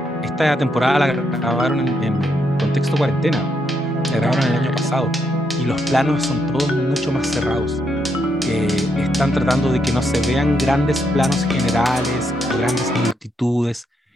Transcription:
0.00 5.33 C#3 medium
0.00 11.15 E3 medium
0.00 5.32 F#3 medium
0.00 5.32 B3 medium
0.00 5.33 E4 medium
0.00 11.15 E4 medium
0.00 11.14 G#4 medium
0.05 closed hi-hat medium
0.42 closed hi-hat medium
0.78 closed hi-hat medium
0.87 1.09 F#4 medium
1.14 closed hi-hat medium
1.42 closed hi-hat soft
1.51 closed hi-hat medium
1.60 1.66 E4 medium
1.70 1.75 E4 medium
1.87 closed hi-hat medium
2.23 closed hi-hat medium
2.60 closed hi-hat medium
2.87 closed hi-hat soft
2.96 closed hi-hat medium
3.33 closed hi-hat medium
3.69 closed hi-hat medium
4.05 closed hi-hat medium
4.33 closed hi-hat soft
4.41 closed hi-hat medium
4.78 closed hi-hat medium
5.14 closed hi-hat medium
5.32 11.14 D2 medium
5.50 13.11 B3 medium
5.50 closed hi-hat medium
5.64 13.11 F#3 medium
5.69 6.04 C#4 medium
5.78 closed hi-hat soft
5.87 closed hi-hat medium
6.04 6.76 D4 medium
6.04 13.11 E4 medium
6.23 closed hi-hat medium
6.60 closed hi-hat medium
6.69 6.91 F#4 medium
6.78 7.13 C#4 medium
6.96 closed hi-hat medium
7.14 7.85 D4 medium
7.24 closed hi-hat soft
7.33 closed hi-hat medium
7.42 7.48 F#4 medium
7.51 7.57 F#4 medium
7.87 8.22 C#4 medium
8.05 closed hi-hat medium
8.15 8.20 E4 medium
8.23 8.94 D4 medium
8.23 8.30 E4 medium
8.42 closed hi-hat medium
8.69 closed hi-hat soft
8.78 closed hi-hat medium
8.96 9.31 C#4 medium
9.15 closed hi-hat medium
9.33 10.04 D4 medium
9.51 closed hi-hat medium
9.87 closed hi-hat medium
10.05 10.40 C#4 medium
10.15 closed hi-hat soft
10.23 closed hi-hat medium
10.41 11.13 D4 medium
10.60 closed hi-hat medium
10.96 closed hi-hat medium
11.14 13.11 C#3 medium
11.14 riser medium
11.24 shaker medium
11.32 closed hi-hat medium
11.50 11.85 C#4 medium
11.50 cross-stick medium
11.60 closed hi-hat soft
11.68 closed hi-hat medium
11.86 12.58 C#4 medium
11.86 clap loud
11.96 shaker medium
12.05 closed hi-hat medium
12.24 13.11 G#4 medium
12.41 closed hi-hat medium
12.50 12.73 F#4 medium
12.50 cross-stick soft
12.59 12.94 C#4 medium
12.69 shaker medium
12.77 closed hi-hat medium
12.96 13.11 C#4 medium
12.96 cross-stick medium
13.05 closed hi-hat soft

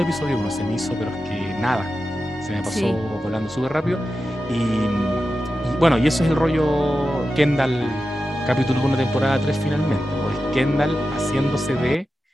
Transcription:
0.00 3.60 F#1 medium
0.00 1.77 F#2 medium
0.00 3.60 F#2 medium
0.00 3.48 F#3 medium
0.00 3.64 F#3 medium
0.00 3.52 D#4 medium
0.00 3.60 D#4 medium
0.00 0.78 G#5 medium
0.00 0.51 B5 medium
0.00 0.79 B5 medium
0.11 0.66 C#3 soft
0.45 1.00 C#4 soft
0.78 1.34 D#4 soft
0.78 2.83 F#5 medium
0.78 2.83 A#5 medium
0.78 2.84 A#5 medium
1.14 1.68 F#4 soft
1.48 2.02 D#4 soft
1.82 3.80 F#2 soft
2.15 2.70 C#3 soft
2.50 3.04 C#4 soft
2.82 3.37 D#4 soft
2.82 3.84 A#4 medium
2.82 3.82 C#5 medium
3.17 3.71 F#4 soft
3.50 3.84 D#4 soft
3.83 5.78 B1 medium
3.83 7.78 B1 medium
3.83 5.29 B2 medium
3.83 7.77 B2 medium
3.83 4.80 F#3 medium
3.83 7.77 F#3 medium
3.83 4.30 D#4 medium
3.83 5.78 B4 medium
3.83 5.84 D#5 loud
3.83 7.78 D#5 medium
3.83 5.83 D#5 medium
4.18 4.71 F#2 soft
4.33 4.83 G#4 medium
4.50 5.03 B3 soft
4.82 5.83 G#3 medium
4.82 5.36 D#4 medium
4.82 5.33 F#4 medium
5.17 5.69 F#4 soft
5.33 5.82 E4 medium
5.50 6.02 D#4 soft
5.82 7.77 B1 medium
5.82 6.80 F#3 medium
5.82 8.79 D#4 medium
5.82 6.08 D#5 medium
5.82 6.06 F#5 medium
5.82 6.08 F#5 medium
6.07 6.32 C#5 medium
6.07 6.34 E5 medium
6.07 6.32 E5 medium
6.16 6.69 F#2 soft
6.30 6.57 B4 medium
6.30 6.56 D#5 medium
6.30 6.57 D#5 medium
6.48 7.01 B3 soft
6.55 6.81 A#4 medium
6.55 6.82 C#5 medium
6.55 6.81 C#5 medium
6.80 7.79 F#3 medium
6.80 7.35 D#4 soft
6.80 7.07 B4 medium
6.80 7.06 D#5 medium
6.80 7.07 D#5 medium
7.05 7.31 C#5 medium
7.05 7.31 E5 medium
7.05 7.30 E5 medium
7.15 7.68 F#4 medium
7.30 7.79 D#5 medium
7.30 7.81 F#5 medium
7.30 7.83 F#5 loud
7.48 7.81 D#4 soft
7.80 11.75 G#1 medium
7.80 9.75 G#2 medium
7.80 11.75 G#2 medium
7.80 8.31 G#3 medium
7.80 11.71 G#3 medium
7.80 11.71 D#4 medium
7.80 9.75 D#5 loud
7.80 9.78 G#5 loud
7.80 9.51 G#5 loud
8.15 8.68 D#3 soft
8.31 8.81 A#3 medium
8.48 9.01 B3 medium
8.80 9.29 B3 medium
8.80 9.33 D#4 medium
8.80 9.77 D#4 medium
9.14 9.66 G#4 medium
9.30 10.74 C#4 medium
9.47 9.99 D#4 medium
9.78 11.71 G#2 medium
9.78 11.75 F#4 medium
9.78 10.74 B4 medium
9.78 10.75 D#5 medium
9.78 10.73 D#5 loud
10.12 10.64 D#3 medium
10.45 10.97 B3 medium
10.75 11.25 B3 medium
10.75 11.29 D#4 medium
10.75 11.72 B4 loud
10.75 11.73 D#5 loud
10.75 11.77 D#5 loud
11.10 11.62 G#4 medium
11.26 11.75 B3 medium
11.43 11.75 D#4 medium
11.74 11.95 E1 medium
11.74 11.95 E2 loud
11.74 11.95 E2 medium
11.74 11.95 G#3 medium
11.74 11.95 E4 medium
11.74 11.95 F#4 loud
11.74 11.95 B4 loud
11.74 11.95 E5 loud

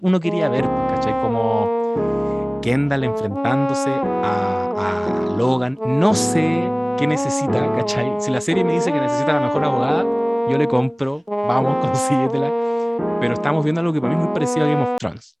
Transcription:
0.25 0.61 G#3 medium
0.58 1.10 C#2 medium
0.58 1.10 F3 medium
0.58 1.10 A#3 medium
0.58 1.31 C4 loud
0.58 1.11 D#4 medium
0.58 1.11 G#4 medium
1.29 2.00 A#3 medium
1.95 2.94 C#2 medium
1.95 2.94 F3 medium
1.95 2.66 G#3 medium
1.95 2.95 A#3 medium
1.95 2.95 D#4 medium
1.95 2.95 G#4 medium
3.01 3.28 A3 medium
3.30 3.36 C4 medium
3.34 4.05 C#4 loud
4.03 5.01 F#3 medium
4.03 5.01 B3 medium
4.03 4.74 B3 medium
4.03 5.02 E4 medium
4.03 5.02 G#4 medium
4.73 5.41 G#3 medium
5.06 5.58 F#3 medium
5.06 5.59 B3 medium
5.06 5.59 E4 medium
5.06 5.59 G#4 medium
5.79 6.14 A3 medium
6.10 7.08 A2 medium
6.10 7.08 F#3 medium
6.10 7.09 B3 medium
6.10 7.17 B3 medium
6.10 7.09 E4 medium
6.10 7.09 G#4 medium
7.16 7.51 C#4 medium
7.47 7.75 A2 medium
7.47 7.75 F#3 medium
7.47 7.86 A3 medium
7.47 7.75 B3 medium
7.47 7.75 E4 medium
7.47 7.76 G#4 medium
7.84 8.40 G#3 medium
8.50 8.78 G3 medium
8.50 8.89 A#3 medium
8.50 8.78 C4 medium
8.50 8.79 F4 medium
8.50 8.79 A4 medium
8.88 9.57 D4 loud
9.54 10.07 C#3 medium
9.54 9.87 G#3 medium
9.54 9.93 C4 medium
9.54 9.88 F#4 medium
9.54 9.89 A#4 medium
9.88 10.32 G#3 medium
9.88 10.94 A#3 medium
9.88 10.32 C#4 medium
9.88 10.33 F#4 medium
9.88 10.33 A#4 medium
11.28 11.64 G#3 medium
11.61 11.88 F3 medium
11.61 11.89 A#3 medium
11.61 12.28 C4 loud
11.61 11.89 D#4 medium
11.61 11.89 G#4 medium
12.27 12.32 A3 medium
12.31 13.00 A#3 medium
12.99 13.98 F3 medium
12.99 13.65 G#3 medium
12.99 13.98 A#3 medium
12.99 13.98 D#4 medium
12.99 13.09 G4 medium
13.07 14.02 G#4 medium
14.02 14.30 F#3 medium
14.02 14.40 G#3 medium
14.02 14.30 B3 medium
14.02 14.30 E4 medium
14.02 14.31 G#4 medium
14.39 14.98 B3 medium

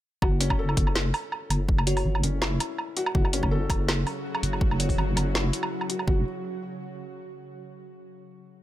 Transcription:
0.22 0.76 F#1 loud
0.22 0.39 F#4 loud
0.22 kick loud
0.22 low woodblock medium
0.40 0.57 C#4 loud
0.40 closed hi-hat medium
0.50 kick medium
0.50 low woodblock medium
0.59 1.30 A4 loud
0.69 low woodblock medium
0.77 1.13 F#1 medium
0.77 kick loud
0.77 closed hi-hat medium
0.87 low woodblock medium
0.96 snare loud
1.14 open hi-hat soft
1.14 low woodblock medium
1.32 low woodblock medium
1.50 2.04 F#1 loud
1.50 closed hi-hat medium
1.50 low woodblock medium
1.69 kick loud
1.78 low woodblock medium
1.87 2.23 F#4 medium
1.87 2.04 C#5 medium
1.87 closed hi-hat medium
1.97 open hi-hat soft
1.97 low woodblock medium
2.05 2.22 G1 loud
2.15 low woodblock medium
2.23 2.59 F#1 medium
2.23 2.40 C#4 medium
2.23 closed hi-hat medium
2.42 2.95 E4 medium
2.42 snare loud
2.42 low woodblock medium
2.60 closed hi-hat medium
2.60 low woodblock medium
2.78 low woodblock medium
2.97 3.08 F#4 loud
2.97 closed hi-hat medium
3.06 low woodblock medium
3.15 3.69 F#1 loud
3.15 6.05 C#3 medium
3.15 6.05 F#3 medium
3.15 3.32 F#4 loud
3.15 6.05 F#4 medium
3.15 kick loud
3.25 low woodblock soft
3.33 3.50 C#4 loud
3.33 closed hi-hat medium
3.43 kick medium
3.43 low woodblock medium
3.51 4.23 A4 loud
3.70 4.05 F#1 medium
3.70 kick loud
3.70 closed hi-hat medium
3.70 low woodblock medium
3.89 snare loud
3.89 low woodblock medium
4.07 open hi-hat soft
4.07 low woodblock medium
4.35 low woodblock medium
4.43 4.97 F#1 loud
4.43 closed hi-hat medium
4.53 low woodblock medium
4.61 kick loud
4.71 low woodblock soft
4.80 4.97 C#5 medium
4.80 closed hi-hat medium
4.89 kick medium
4.89 open hi-hat soft
4.98 5.15 G1 loud
4.98 low woodblock medium
5.16 5.52 F#1 medium
5.16 5.33 C#4 medium
5.16 closed hi-hat medium
5.16 low woodblock medium
5.34 5.51 E4 medium
5.34 snare loud
5.34 low woodblock medium
5.53 closed hi-hat medium
5.63 low woodblock medium
5.81 low woodblock medium
5.89 6.06 F#4 medium
5.89 closed hi-hat medium
5.99 low woodblock soft
6.07 6.24 F#1 loud
6.07 6.25 F#4 medium
6.07 kick loud

